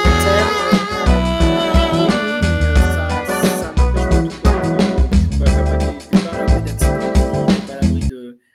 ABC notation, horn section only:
X:1
M:4/4
L:1/16
Q:"Swing 16ths" 1/4=89
K:Emix
V:1 name="Horn section"
z2 [B,B] [Dd] z2 [B,B] z3 [Ee] z [Dd]2 z2 | z2 [B,B] [Dd] z2 [B,B] z3 [G,G] z4 z | z16 |]